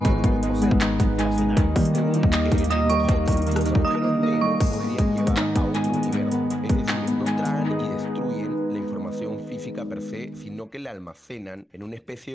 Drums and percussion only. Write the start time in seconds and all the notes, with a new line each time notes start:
0.05 kick, closed hi-hat
0.24 kick, closed hi-hat
0.43 closed hi-hat
0.62 closed hi-hat
0.71 kick
0.81 clap, closed hi-hat
1.00 kick, closed hi-hat
1.19 closed hi-hat
1.38 closed hi-hat
1.57 kick, closed hi-hat
1.76 kick, closed hi-hat, open hi-hat
1.85 closed hi-hat
1.95 closed hi-hat
2.14 closed hi-hat
2.23 kick
2.33 clap, closed hi-hat
2.52 kick, closed hi-hat
2.58 closed hi-hat
2.64 closed hi-hat
2.71 closed hi-hat
2.90 closed hi-hat
3.09 kick, closed hi-hat
3.28 kick, closed hi-hat, open hi-hat
3.32 closed hi-hat
3.37 closed hi-hat
3.42 closed hi-hat
3.47 closed hi-hat
3.51 closed hi-hat
3.56 cross-stick, closed hi-hat
3.61 closed hi-hat
3.66 closed hi-hat
3.75 kick
4.61 kick, closed hi-hat, crash
4.67 closed hi-hat
4.73 closed hi-hat
4.98 kick, closed hi-hat
5.18 closed hi-hat
5.27 kick, closed hi-hat
5.37 clap, closed hi-hat
5.55 kick, closed hi-hat
5.75 closed hi-hat
5.84 closed hi-hat
5.94 closed hi-hat
6.03 closed hi-hat
6.13 closed hi-hat
6.32 closed hi-hat
6.50 closed hi-hat
6.69 kick, closed hi-hat
6.88 clap, closed hi-hat
7.07 closed hi-hat
7.26 closed hi-hat
7.45 closed hi-hat